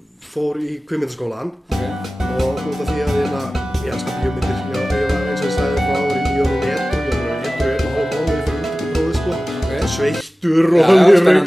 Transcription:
1.71 nylon-string guitar G2 F#3 B3 D4, cavaquinho D4 G4 B4 F#5, kick, cross-stick, closed hi-hat
1.89 cavaquinho G4 B4 F#5
2.04 muted cavaquinho stroke, cross-stick, closed hi-hat
2.20 nylon-string guitar F#3 B3 D4, cavaquinho G4 B4 F#5, kick, closed hi-hat
2.39 nylon-string guitar D3, cavaquinho D4 G4 B4 F#5, kick, cross-stick, closed hi-hat
2.57 nylon-string guitar F#3 B3 D4, cavaquinho G4 B4 F#5, cross-stick, closed hi-hat
2.72 cavaquinho D4 G4 B4 F#5, closed hi-hat
2.87 cavaquinho G4 B4 F#5, kick, cross-stick
3.06 nylon-string guitar G2 F#3 B3 D4, cavaquinho D4 G4 B4 F#5, kick, closed hi-hat
3.25 cross-stick
3.39 nylon-string guitar F#3 B3 D4, muted cavaquinho stroke, closed hi-hat
3.55 cavaquinho G4 B4 F#5, kick, cross-stick
3.74 nylon-string guitar D3, kick, closed hi-hat
3.92 nylon-string guitar F#3 B3 D4, cavaquinho G4 B4 F#5, cross-stick, closed hi-hat
4.06 cavaquinho D4 G4 B4 F#5, cross-stick, closed hi-hat
4.22 cavaquinho G4 B4 F#5, kick
4.41 nylon-string guitar G2 F#3 B3 D4, cavaquinho D4 G4 B4 F#5, kick, cross-stick, ride
4.59 cavaquinho G4 B4 F#5
4.74 nylon-string guitar F#3 B3 D4, clarinet D5, muted cavaquinho stroke, cross-stick, ride
4.90 cavaquinho G4 F#5, clarinet C5, kick, ride
5.09 nylon-string guitar D3 F#3 D4, kick, cross-stick, ride
5.27 cavaquinho G4 B4 F#5
5.41 cavaquinho D4 G4 B4 F#5, clarinet B4, cross-stick, ride
5.57 nylon-string guitar F#3 B3 D4, cavaquinho G4 B4 F#5, kick, ride
5.76 nylon-string guitar G2, cavaquinho D4 G4 B4 F#5, clarinet F#5, kick, ride
5.95 cavaquinho G4 B4 F#5, cross-stick
6.09 nylon-string guitar F#3 B3 D4, muted cavaquinho stroke, ride
6.25 kick, cross-stick, ride
6.44 nylon-string guitar D3, cavaquinho D4 G4 B4 F#5, clarinet B4, kick, ride
6.62 nylon-string guitar F#3 B3 D4, cavaquinho G4 B4 F#5, cross-stick
6.68 clarinet C5
6.77 nylon-string guitar F#3 B3 D4, cavaquinho D4 G4 B4 F#5, ride
6.90 cavaquinho B4 F#5, clarinet D5, kick, ride
6.95 cavaquinho G4
7.11 nylon-string guitar E3 B3 D4 G#4, cavaquinho D4 G#4 B4 E5, kick, cross-stick, ride
7.29 cavaquinho G#4 B4 E5
7.44 clarinet E5, muted cavaquinho stroke, cross-stick, ride
7.60 cavaquinho G#4 E5, clarinet C5, kick, ride
7.79 nylon-string guitar B2 D4 G#4, kick, cross-stick, ride
7.97 cavaquinho G#4 B4 E5
8.11 cavaquinho D4 G#4 B4 E5, clarinet B4, cross-stick, ride
8.27 nylon-string guitar B3 D4 G#4, cavaquinho G#4 B4 E5, clarinet A4, kick, ride
8.46 nylon-string guitar E3, cavaquinho D4 G#4 B4 E5, clarinet G#4, kick, ride
8.64 cavaquinho G#4 B4 E5, cross-stick
8.79 nylon-string guitar B3 D4 G#4, muted cavaquinho stroke, ride
8.95 kick, cross-stick, ride
9.14 nylon-string guitar B2, cavaquinho D4 G#4 B4 E5, kick, ride
9.32 nylon-string guitar B3 D4 G#4, cavaquinho G#4 B4 E5, cross-stick
9.46 nylon-string guitar B3 D4 G#4, cavaquinho D4 G#4 B4 E5, ride
9.62 cavaquinho G#4 B4 E5, kick, ride
9.82 nylon-string guitar A2 G3 C4 E4, cavaquinho A4 C5 E5 G5, kick, cross-stick, ride
9.99 cavaquinho C5 E5 G5
10.14 clarinet C5, muted cavaquinho stroke, cross-stick, ride

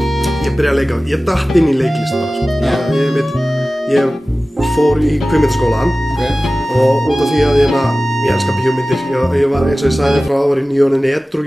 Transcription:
Already playing: fingered electric bass C#2, tine electric piano A#3 C#4 F4 G4
0.00 harmonica A#4
0.26 clean electric guitar F3 A#3 C#4 G4
0.41 fingered electric bass C#2
0.88 fingered electric bass D#2
1.34 fingered electric bass C#2
1.49 clean electric guitar F3 A#3 C#4 G4
1.81 fingered electric bass D#3, harmonica F5
2.10 fingered electric bass G2, tine electric piano A#3 F4 G4 C#5
2.42 fingered electric bass C#2
2.47 harmonica D#5
2.61 harmonica D#5
2.73 clean electric guitar F3 A#3 C#4 G4
2.88 fingered electric bass D#3, harmonica C#5
3.34 fingered electric bass C3, harmonica D#5
3.96 clean electric guitar F3 A#3 C#4 G4
4.28 fingered electric bass A#1
4.44 muted fingered electric bass stroke
4.57 fingered electric bass A#1, tine electric piano C4 D4 F4 G#4
4.61 harmonica A#5
4.89 fingered electric bass G#1
5.21 clean electric guitar F3 C4 D4 G#4, harmonica A#5
5.36 fingered electric bass G#1
5.82 fingered electric bass A#1
6.16 harmonica G#5
6.29 fingered electric bass G#1
6.44 clean electric guitar F3 C4 D4 G#4, harmonica A#5
6.75 fingered electric bass A#2
7.05 fingered electric bass D2, tine electric piano C4 D4 F4 G#4
7.09 harmonica G#5
7.37 fingered electric bass G#1
7.68 clean electric guitar F3 C4 D4 G#4, harmonica A#5
7.83 fingered electric bass A#2
8.29 fingered electric bass G2
8.92 clean electric guitar F3 C4 D4 G#4
9.23 fingered electric bass F2
9.39 muted fingered electric bass stroke
9.53 fingered electric bass F1, tine electric piano A3 C4 D#4 G4
9.85 fingered electric bass D#2
10.04 harmonica G#5
10.15 clean electric guitar D#3 A3 C4 G4

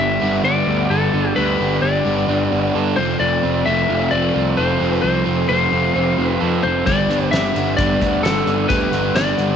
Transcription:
Already playing: distorted electric guitar G2 D3 G3, overdriven electric guitar G3 D4
0.00 picked electric bass G1, lead electric guitar E5
0.20 picked electric bass G1, distorted electric guitar G2 D3 G3, overdriven electric guitar B3
0.44 picked electric bass G1, overdriven electric guitar D4, lead electric guitar D5
0.67 picked electric bass D2, overdriven electric guitar B3
0.90 picked electric bass G1, lead electric guitar A4, overdriven electric guitar A4
1.14 picked electric bass G1, overdriven electric guitar D4
1.35 picked electric bass D2, distorted electric guitar G2 D3 G3, overdriven electric guitar G3, lead electric guitar B4
1.61 picked electric bass G1, overdriven electric guitar D4
1.82 picked electric bass G1, overdriven electric guitar G3, lead electric guitar D5
2.05 picked electric bass G1, distorted electric guitar G2 D3 G3, overdriven electric guitar B3
2.28 picked electric bass G1, overdriven electric guitar D4
2.52 picked electric bass G1, overdriven electric guitar B3
2.75 picked electric bass G2, overdriven electric guitar A4
2.96 picked electric bass F1, distorted electric guitar F2 C3 F3, overdriven electric guitar F3, lead electric guitar C5
3.20 picked electric bass F1, overdriven electric guitar F3, lead electric guitar D5
3.43 picked electric bass F1, overdriven electric guitar C4
3.66 picked electric bass F1, distorted electric guitar F2 C3 F3, overdriven electric guitar A3, lead electric guitar E5
3.90 picked electric bass F1, overdriven electric guitar F4
4.11 picked electric bass F1, overdriven electric guitar C4, lead electric guitar D5
4.34 picked electric bass C2, overdriven electric guitar F4
4.57 picked electric bass F1, overdriven electric guitar A4, lead electric guitar C5
4.79 picked electric bass F1, distorted electric guitar F2 C3, overdriven electric guitar C4
4.84 distorted electric guitar F3
5.02 picked electric bass C2, overdriven electric guitar F3, lead electric guitar C5
5.25 picked electric bass F1, overdriven electric guitar C4
5.48 picked electric bass F1, distorted electric guitar F2 C3 F3, overdriven electric guitar A3, lead electric guitar C5
5.72 picked electric bass F1, overdriven electric guitar F4
5.95 picked electric bass F1, overdriven electric guitar C4
6.18 picked electric bass F1, overdriven electric guitar F4
6.27 lead electric guitar B4
6.41 picked electric bass F2, overdriven electric guitar A4
6.63 picked electric bass F1, overdriven electric guitar C4, lead electric guitar C5
6.86 picked electric bass G1, distorted electric guitar G2 D3 G3, overdriven electric guitar G3, lead electric guitar D5, kick, closed hi-hat
7.09 picked electric bass G1, overdriven electric guitar D4, closed hi-hat
7.31 picked electric bass G1, overdriven electric guitar G3, lead electric guitar E5, snare, closed hi-hat
7.54 picked electric bass G1, distorted electric guitar G2 D3 G3, overdriven electric guitar B3, closed hi-hat
7.77 picked electric bass G1, overdriven electric guitar D4, lead electric guitar D5, kick, closed hi-hat
8.00 picked electric bass D2, overdriven electric guitar B3, kick, closed hi-hat
8.23 picked electric bass G1, overdriven electric guitar A4, lead electric guitar A4, snare, closed hi-hat
8.47 picked electric bass G1, overdriven electric guitar D4, closed hi-hat
8.68 picked electric bass D2, distorted electric guitar G2 D3 G3, overdriven electric guitar G3, lead electric guitar B4, kick, closed hi-hat
8.91 picked electric bass G1, overdriven electric guitar D4, closed hi-hat
9.15 picked electric bass G1, overdriven electric guitar G3, lead electric guitar D5, snare, closed hi-hat
9.38 picked electric bass G1, distorted electric guitar G2 D3 G3, overdriven electric guitar B3, closed hi-hat

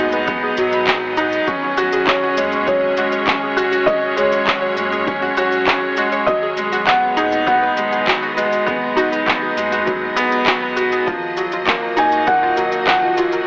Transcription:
Already playing: analog synth bass D#2, upright piano F#3 G#3 B3 D#4, string section F#3 B3 G#4 D#5, felt piano F#5
0.12 synth arpeggio sound B4, shaker
0.27 upright piano B3, kick, shaker
0.44 synth arpeggio sound G#4
0.57 analog synth bass G#2, upright piano F#3, shaker
0.72 synth arpeggio sound B5, shaker
0.87 upright piano F#3, synth arpeggio sound D#5, kick, clap, shaker
1.17 upright piano D#4, synth arpeggio sound F#5, shaker
1.32 shaker
1.47 analog synth bass G#1, upright piano C#4, synth arpeggio sound F#4, kick, shaker
1.63 string section C#4, synth arpeggio sound C#5
1.77 upright piano F#4, shaker
1.93 synth arpeggio sound G#4, shaker
2.07 upright piano C#4, felt piano C#5, kick, clap, shaker
2.22 synth arpeggio sound F#4, string section C#5
2.37 analog synth bass D#2, upright piano G#3, synth arpeggio sound C#5, shaker
2.52 shaker
2.66 upright piano F#3, synth arpeggio sound G#4, felt piano C#5, kick, shaker
2.97 analog synth bass G#1, upright piano G#3, synth arpeggio sound F#4, shaker
3.12 synth arpeggio sound C#5, shaker
3.27 upright piano C#4, kick, clap, shaker
3.43 synth arpeggio sound G#4
3.57 upright piano F#4, shaker
3.72 synth arpeggio sound F#4, shaker
3.86 analog synth bass G#1, upright piano C#4, synth arpeggio sound C#5, felt piano D#5, kick, shaker
4.16 upright piano G#3, synth arpeggio sound G#4, felt piano C#5, shaker
4.32 shaker
4.47 upright piano F#3, synth arpeggio sound F#4, kick, clap, shaker
4.62 synth arpeggio sound C#5
4.77 analog synth bass D#2, upright piano G#3, shaker
4.92 synth arpeggio sound G#4, shaker
5.07 upright piano C#4, kick, shaker
5.22 synth arpeggio sound F#4
5.37 upright piano F#4, synth arpeggio sound C#5, shaker
5.52 shaker
5.67 upright piano C#4, synth arpeggio sound G#4, kick, clap, shaker
5.97 upright piano G#3, synth arpeggio sound F#4, shaker
6.12 synth arpeggio sound C#5, shaker
6.26 analog synth bass G#1, upright piano F#3, felt piano D#5, kick, shaker
6.43 synth arpeggio sound G#4
6.52 string section B3
6.57 upright piano G#3, shaker
6.72 synth arpeggio sound F#4, shaker
6.87 upright piano B3, synth arpeggio sound B4, felt piano F#5, kick, clap, shaker
7.16 analog synth bass D#2, upright piano D#4, synth arpeggio sound G#4, shaker
7.32 shaker
7.47 upright piano B3, synth arpeggio sound F#4, felt piano F#5, kick, shaker
7.63 synth arpeggio sound B4
7.77 analog synth bass G#1, upright piano G#3, shaker
7.92 synth arpeggio sound G#4, shaker
7.97 string section D#5
8.07 upright piano F#3, kick, clap, shaker
8.23 synth arpeggio sound F#4
8.37 upright piano G#3, synth arpeggio sound B4, shaker
8.52 shaker
8.67 analog synth bass G#1, upright piano B3, synth arpeggio sound G#4, kick, shaker
8.97 upright piano D#4, synth arpeggio sound F#4, shaker
9.12 synth arpeggio sound B4, shaker
9.27 upright piano B3, kick, clap, shaker
9.42 synth arpeggio sound G#4
9.57 analog synth bass D#2, upright piano G#3, shaker
9.72 synth arpeggio sound F#4, shaker
9.86 upright piano F#3, synth arpeggio sound B4, kick, shaker
10.16 upright piano B3, synth arpeggio sound G#4, shaker
10.32 shaker
10.46 analog synth bass C#2, upright piano F#3, synth arpeggio sound F#4, kick, clap, shaker
10.62 synth arpeggio sound B4
10.76 upright piano F#4, shaker
10.92 synth arpeggio sound G#4, shaker
11.06 analog synth bass G#1, upright piano F3, synth arpeggio sound A#4, kick, shaker
11.37 upright piano F#3, synth arpeggio sound F#4, shaker
11.52 synth arpeggio sound F4, shaker
11.58 string section A#3
11.67 upright piano A#3, synth arpeggio sound F4, kick, clap, shaker
11.76 string section F#4
11.83 synth arpeggio sound A#4
11.97 analog synth bass D#2, upright piano D#4, felt piano G#5, shaker
12.12 synth arpeggio sound F#4, shaker
12.27 upright piano A#3, synth arpeggio sound F4, felt piano F#5, kick, shaker
12.43 synth arpeggio sound F4
12.56 analog synth bass G#1, upright piano F#3, synth arpeggio sound A#4, shaker
12.72 shaker
12.87 upright piano F3, synth arpeggio sound F#4, felt piano F#5, kick, clap, shaker
13.03 synth arpeggio sound F4
13.17 upright piano F#3, synth arpeggio sound F4, shaker
13.32 synth arpeggio sound A#4, shaker

